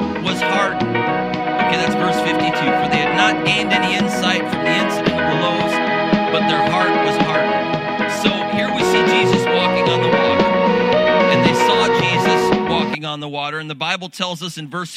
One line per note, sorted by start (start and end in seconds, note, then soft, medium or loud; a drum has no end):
0.00 0.12 E2 medium
0.00 0.23 E3 medium
0.00 0.23 G#3 medium
0.00 0.24 B3 medium
0.00 0.24 D#4 medium
0.00 0.23 G#4 medium
0.00 snare soft
0.00 open hi-hat medium
0.00 high conga medium
0.15 0.25 A#1 loud
0.15 muted clean electric guitar stroke soft
0.27 0.38 B1 loud
0.27 4.50 D#3 medium
0.27 4.50 F#3 medium
0.27 8.76 B3 medium
0.27 4.49 D#4 medium
0.27 4.50 F#4 medium
0.27 4.50 B4 medium
0.27 4.50 F#5 medium
0.27 muted clean electric guitar stroke soft
0.27 kick medium
0.27 crash medium
0.42 0.53 A#3 medium
0.42 0.53 D#4 medium
0.42 0.54 F#4 medium
0.42 0.55 A#4 medium
0.54 0.66 A#3 medium
0.54 0.67 D#4 medium
0.54 0.67 F#4 medium
0.54 0.67 C#5 medium
0.54 muted conga soft
0.68 0.78 B1 medium
0.68 muted clean electric guitar stroke soft
0.80 1.01 A#2 medium
0.80 muted clean electric guitar stroke soft
0.80 kick loud
0.80 closed hi-hat medium
0.80 high conga medium
0.95 1.06 A#3 medium
0.95 1.06 D#4 medium
0.95 1.07 F#4 medium
0.95 1.08 A#4 medium
1.07 1.38 B1 medium
1.07 1.19 A#3 medium
1.07 1.20 D#4 medium
1.07 1.20 F#4 medium
1.07 1.20 C#5 medium
1.07 low conga medium
1.34 kick medium
1.34 closed hi-hat medium
1.47 muted clean electric guitar stroke soft
1.59 1.81 B1 medium
1.59 1.75 A#3 medium
1.59 1.73 D#4 medium
1.59 1.73 F#4 medium
1.59 1.72 A#4 medium
1.59 muted conga medium
1.73 muted clean electric guitar stroke soft
1.87 muted clean electric guitar stroke soft
1.87 kick loud
1.87 closed hi-hat medium
1.87 high conga medium
2.01 2.11 A#1 medium
2.01 muted clean electric guitar stroke soft
2.14 2.25 G#1 loud
2.14 high conga medium
2.28 2.37 A#1 medium
2.28 muted clean electric guitar stroke soft
2.39 2.51 B1 loud
2.39 muted clean electric guitar stroke soft
2.39 kick medium
2.39 closed hi-hat medium
2.39 muted conga soft
2.53 2.65 A#3 medium
2.53 2.65 D#4 medium
2.53 2.66 F#4 medium
2.53 2.67 A#4 medium
2.66 2.79 A#3 medium
2.66 2.79 D#4 medium
2.66 2.79 F#4 medium
2.66 2.79 C#5 medium
2.66 muted conga medium
2.80 2.91 C#2 medium
2.80 muted clean electric guitar stroke soft
2.93 3.14 B1 medium
2.93 muted clean electric guitar stroke soft
2.93 kick loud
2.93 closed hi-hat medium
2.93 high conga medium
3.06 3.18 A#3 medium
3.06 3.18 D#4 medium
3.06 3.18 F#4 medium
3.06 3.20 A#4 medium
3.19 3.40 A#1 medium
3.19 3.32 A#3 soft
3.19 3.32 D#4 medium
3.19 3.32 F#4 medium
3.19 3.32 C#5 medium
3.33 muted clean electric guitar stroke soft
3.46 3.67 B1 loud
3.46 kick medium
3.46 closed hi-hat medium
3.46 low conga medium
3.59 muted clean electric guitar stroke soft
3.72 3.94 A#1 loud
3.72 3.88 A#3 medium
3.72 3.87 D#4 medium
3.72 3.87 F#4 medium
3.72 3.85 A#4 medium
3.72 muted conga medium
3.87 muted clean electric guitar stroke soft
3.99 muted clean electric guitar stroke soft
3.99 kick loud
3.99 closed hi-hat medium
3.99 high conga medium
4.13 4.24 B1 medium
4.13 muted clean electric guitar stroke soft
4.25 4.38 E1 medium
4.25 high conga medium
4.40 4.51 D#1 medium
4.40 muted clean electric guitar stroke soft
4.52 4.64 E1 loud
4.52 8.77 E3 medium
4.52 8.77 G#3 medium
4.52 8.76 E4 medium
4.52 8.77 G#4 medium
4.52 8.76 D#5 medium
4.52 8.77 D#5 medium
4.52 8.76 G#5 medium
4.52 muted clean electric guitar stroke soft
4.52 kick loud
4.52 closed hi-hat medium
4.52 muted conga soft
4.66 4.77 B3 medium
4.66 4.77 D#4 medium
4.66 4.78 G#4 medium
4.66 4.79 B4 medium
4.78 4.92 B3 medium
4.78 4.92 D#4 medium
4.78 4.92 G#4 medium
4.78 4.92 C#5 medium
4.78 muted conga medium
4.93 5.04 E1 medium
4.93 muted clean electric guitar stroke soft
5.04 5.27 E2 loud
5.04 muted clean electric guitar stroke soft
5.04 kick loud
5.04 snare loud
5.04 closed hi-hat medium
5.04 high conga medium
5.18 5.29 B3 medium
5.18 5.30 D#4 medium
5.18 5.30 G#4 medium
5.18 5.32 B4 medium
5.31 5.65 E1 medium
5.31 5.44 B3 medium
5.31 5.45 D#4 medium
5.31 5.45 G#4 medium
5.31 5.45 C#5 medium
5.31 low conga medium
5.46 muted clean electric guitar stroke soft
5.59 muted clean electric guitar stroke soft
5.59 kick medium
5.59 closed hi-hat medium
5.73 5.86 B3 medium
5.73 5.87 D#4 medium
5.73 5.87 G#4 medium
5.73 5.87 B4 medium
5.87 6.08 E1 medium
5.87 5.99 B3 medium
5.87 6.00 D#4 medium
5.87 6.00 G#4 medium
5.87 6.00 B4 medium
5.87 muted conga soft
6.01 muted clean electric guitar stroke soft
6.13 muted clean electric guitar stroke soft
6.13 kick loud
6.13 snare loud
6.13 closed hi-hat medium
6.13 high conga medium
6.28 6.38 D#1 medium
6.28 muted clean electric guitar stroke soft
6.40 6.52 E1 loud
6.40 high conga medium
6.53 6.65 D#1 medium
6.53 muted clean electric guitar stroke soft
6.66 6.78 E1 loud
6.66 muted clean electric guitar stroke soft
6.66 kick loud
6.66 closed hi-hat medium
6.81 6.92 B3 medium
6.81 6.92 D#4 medium
6.81 6.93 G#4 medium
6.81 6.94 B4 medium
6.93 7.06 B3 medium
6.93 7.06 D#4 medium
6.93 7.06 G#4 medium
6.93 7.07 C#5 medium
6.93 muted conga medium
7.09 7.18 F#1 medium
7.20 7.41 E1 medium
7.20 muted clean electric guitar stroke soft
7.20 kick loud
7.20 snare loud
7.20 closed hi-hat medium
7.20 high conga medium
7.35 7.46 B3 medium
7.35 7.46 D#4 medium
7.35 7.46 G#4 medium
7.35 7.48 B4 medium
7.47 7.68 D#1 loud
7.47 7.59 B3 medium
7.47 7.59 D#4 medium
7.47 7.60 G#4 medium
7.47 7.60 C#5 medium
7.61 muted clean electric guitar stroke soft
7.73 7.94 E1 medium
7.73 kick medium
7.73 closed hi-hat medium
7.73 low conga medium
7.88 muted clean electric guitar stroke soft
7.99 8.21 D#1 medium
7.99 8.16 B3 medium
7.99 8.15 D#4 medium
7.99 8.14 G#4 medium
7.99 8.14 B4 medium
7.99 muted conga medium
8.15 muted clean electric guitar stroke soft
8.25 muted clean electric guitar stroke soft
8.25 kick loud
8.25 snare loud
8.25 closed hi-hat medium
8.25 high conga medium
8.41 8.51 E1 medium
8.41 muted clean electric guitar stroke soft
8.52 8.65 G#1 loud
8.52 high conga medium
8.68 8.78 A#1 medium
8.68 muted clean electric guitar stroke medium
8.79 9.01 B1 loud
8.79 12.95 B2 medium
8.79 12.95 F#3 medium
8.79 12.95 A#3 medium
8.79 12.95 B3 medium
8.79 9.34 F#4 loud
8.79 12.95 F#4 medium
8.79 12.95 A#4 medium
8.79 12.95 A#5 medium
8.79 muted clean electric guitar stroke soft
8.79 kick loud
8.79 crash loud
8.79 muted conga soft
8.94 9.05 A#3 medium
8.94 9.05 D#4 medium
8.94 9.06 F#4 medium
8.94 9.07 A#4 loud
9.06 9.19 A#3 medium
9.06 9.19 D#4 medium
9.06 9.19 F#4 medium
9.06 9.19 C#5 medium
9.06 open hi-hat medium
9.06 muted conga medium
9.21 9.42 B2 medium
9.21 muted clean electric guitar stroke soft
9.33 9.60 A#4 medium
9.33 muted clean electric guitar stroke soft
9.33 kick loud
9.33 snare loud
9.33 closed hi-hat medium
9.33 high conga medium
9.47 9.59 A#3 medium
9.47 9.59 D#4 medium
9.47 9.60 F#4 medium
9.47 9.60 A#4 medium
9.58 9.81 B1 loud
9.58 9.72 A#3 medium
9.58 9.73 D#4 medium
9.58 9.73 F#4 medium
9.58 9.87 C#5 loud
9.58 9.73 C#5 medium
9.58 open hi-hat medium
9.75 muted clean electric guitar stroke soft
9.86 10.07 B2 loud
9.86 10.14 B4 loud
9.86 kick loud
9.86 closed hi-hat medium
10.02 muted clean electric guitar stroke soft
10.12 10.29 A#3 medium
10.12 10.28 D#4 medium
10.12 10.28 F#4 medium
10.12 10.27 A#4 medium
10.12 10.69 C#5 loud
10.12 open hi-hat medium
10.12 muted conga medium
10.28 10.41 F#2 medium
10.28 muted clean electric guitar stroke medium
10.39 10.60 B1 medium
10.39 muted clean electric guitar stroke soft
10.39 kick loud
10.39 snare loud
10.39 closed hi-hat medium
10.39 high conga medium
10.54 muted clean electric guitar stroke medium
10.66 10.87 A#1 loud
10.66 10.95 B4 loud
10.66 snare soft
10.66 open hi-hat medium
10.66 high conga medium
10.80 muted clean electric guitar stroke soft
10.92 11.13 B1 loud
10.92 11.21 D#5 loud
10.92 muted clean electric guitar stroke soft
10.92 kick loud
10.92 closed hi-hat medium
11.07 11.18 A#3 medium
11.07 11.19 D#4 medium
11.07 11.19 F#4 medium
11.07 11.20 A#4 medium
11.20 11.32 A#3 medium
11.20 11.32 D#4 medium
11.20 11.32 F#4 medium
11.20 11.47 C#5 loud
11.20 11.33 C#5 medium
11.20 open hi-hat medium
11.20 muted conga medium
11.34 11.54 B2 loud
11.34 muted clean electric guitar stroke soft
11.45 11.74 B4 loud
11.45 muted clean electric guitar stroke soft
11.45 kick loud
11.45 snare loud
11.45 closed hi-hat medium
11.45 high conga medium
11.60 11.72 A#3 medium
11.60 11.72 D#4 medium
11.60 11.72 F#4 medium
11.60 11.73 A#4 medium
11.72 11.94 B1 loud
11.72 11.85 A#3 medium
11.72 11.85 D#4 medium
11.72 11.86 F#4 medium
11.72 12.03 A#4 loud
11.72 11.86 C#5 medium
11.72 open hi-hat medium
11.87 muted clean electric guitar stroke soft
11.99 12.20 B2 loud
11.99 12.80 F#4 medium
11.99 kick loud
11.99 closed hi-hat medium
11.99 low conga medium
12.13 muted clean electric guitar stroke soft
12.25 12.41 A#3 medium
12.25 12.40 D#4 loud
12.25 12.40 F#4 medium
12.25 12.39 A#4 loud
12.25 open hi-hat medium
12.25 muted conga medium
12.40 12.50 B1 medium
12.40 muted clean electric guitar stroke soft
12.52 muted clean electric guitar stroke soft
12.52 kick loud
12.52 snare loud
12.52 closed hi-hat medium
12.52 high conga medium
12.67 12.76 D#2 medium
12.67 muted clean electric guitar stroke soft
12.79 12.90 E1 loud
12.79 snare soft
12.79 open hi-hat medium
12.79 high conga medium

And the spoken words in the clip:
was hardened. Okay, that's verse 52. For they had not gained any insight from the incident of the loaves, but their heart was hardened. So here we see Jesus walking on the water, and they saw Jesus walking on the water, and the Bible tells us in verse